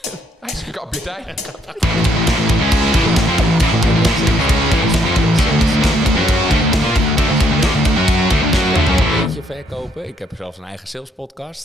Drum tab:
CC |----------------|x-x-x-x-x-x-x-x-|x-x-x-x-x-x-x-x-|x-x-x-x-x-x-x-x-|
HH |x---x---x---x---|----------------|----------------|----------------|
SD |----------------|----o-------o---|----o-------o---|----o-------o---|
T2 |----------------|----------------|----------------|----------------|
FT |----------------|----------------|----------------|----------------|
BD |----------------|o-o-o-o-o-o-o-o-|o-o-o-o-o-o-o-o-|o-o-o-o-o-o-o-o-|

CC |x-x-x-x-x-x-----|----------------|
HH |----------------|----------------|
SD |----o-------o---|----------------|
T2 |--------------o-|----------------|
FT |---------------o|----------------|
BD |o-o-o-o-o-o-o---|o---------------|